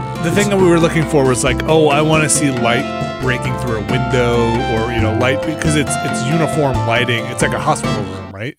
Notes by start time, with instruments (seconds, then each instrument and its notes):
Already playing: upright bass C2, cuban tres A4, trumpet A4
0.14 nylon-string guitar F3 A3 C4 F4, cuban tres C4, trumpet F4, high conga
0.36 upright bass C2, nylon-string guitar F3 A3 C4 F4, cuban tres A4, high bongo, low bongo, high conga, high timbale, low timbale, short guiro, claves
0.59 trumpet G4, high conga, high timbale, short guiro
0.80 nylon-string guitar C3 E3 A#3 C4 E4, cuban tres C4, high bongo, high conga, long guiro
0.96 trumpet F4
1.02 trumpet E4, high bongo, high conga, high timbale, claves
1.24 nylon-string guitar E3 A#3 C4 E4, cuban tres E4, high bongo, high conga, low timbale, short guiro
1.46 upright bass C2, nylon-string guitar E3 A#3 C4 E4, high bongo, high conga, high timbale, short guiro
1.68 cuban tres C5, muted nylon-string guitar stroke, high bongo, high conga, high timbale, long guiro
1.91 nylon-string guitar E3 A#3 C4 E4, cuban tres E4, high bongo, high conga, high timbale, claves
2.13 upright bass F2, nylon-string guitar E3 A#3 C4 E4, trumpet E5, high bongo, low bongo, high conga, low timbale, short guiro
2.35 cuban tres C4, high conga, high timbale, short guiro
2.57 nylon-string guitar C3 F3 A3 C4 F4, trumpet F5, high bongo, high conga, high timbale, long guiro, claves
2.78 cuban tres F4, trumpet E5, high conga, high timbale
3.01 nylon-string guitar F3 A3 C4 F4, high bongo, high conga, low timbale, short guiro
3.22 upright bass C2, nylon-string guitar F3 A3 C4 F4, cuban tres A4, trumpet D5, high conga, high timbale, short guiro
3.45 trumpet C5, muted nylon-string guitar stroke, high bongo, high conga, low conga, high timbale, long guiro, claves
3.67 nylon-string guitar F3 A3 C4 F4, cuban tres C4, high conga
3.88 upright bass C2, nylon-string guitar F3 A3 C4 F4, cuban tres A4, trumpet F5, high bongo, low bongo, high conga, high timbale, low timbale, short guiro, claves
4.11 high timbale, short guiro
4.33 nylon-string guitar C3 E3 A#3 C4 E4, cuban tres C4, trumpet A5, high bongo, long guiro
4.55 trumpet G5, high bongo, high conga, high timbale, claves
4.76 nylon-string guitar E3 A#3 C4 E4, cuban tres E4, high bongo, high conga, low timbale, short guiro
4.98 upright bass G2, nylon-string guitar E3 A#3 C4 E4, high bongo, high conga, high timbale, short guiro
5.02 trumpet F5
5.21 cuban tres C5, trumpet E5, muted nylon-string guitar stroke, high bongo, high conga, high timbale, long guiro
5.42 upright bass G2, nylon-string guitar E3 A#3 C4 E4, cuban tres E4, high bongo, high conga, high timbale, claves
5.64 upright bass F2, nylon-string guitar E3 A#3 C4 E4, trumpet E5, high bongo, low bongo, high conga, low timbale, short guiro
5.86 cuban tres C4, trumpet F5, high conga, high timbale, short guiro
6.08 nylon-string guitar C3 F3 A3 C4 F4, high bongo, high conga, high timbale, long guiro, claves
6.31 cuban tres F4, trumpet E5, high conga, high timbale
6.52 nylon-string guitar F3 A3 C4 F4, high bongo, high conga, low timbale, short guiro
6.74 upright bass A2, nylon-string guitar F3 A3 C4 F4, cuban tres A4, trumpet D5, high conga, high timbale, short guiro
6.96 muted nylon-string guitar stroke, high bongo, high conga, low conga, high timbale, long guiro, claves
7.18 nylon-string guitar F3 A3 C4 F4, cuban tres C4, high conga
7.40 upright bass C2, nylon-string guitar F3 A3 C4 F4, cuban tres A4, trumpet C5, high bongo, low bongo, high conga, high timbale, low timbale, short guiro, claves
7.61 trumpet A#4, high timbale, short guiro
7.83 upright bass C2, nylon-string guitar G3 A#3 C4, cuban tres C4 E4 G4, trumpet E5, low bongo, high conga, high timbale, long guiro, claves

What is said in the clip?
the thing that we were looking for was like, oh, I want to see light breaking through a window, or you know, light because it's it's uniform lighting. It's like a hospital room, right?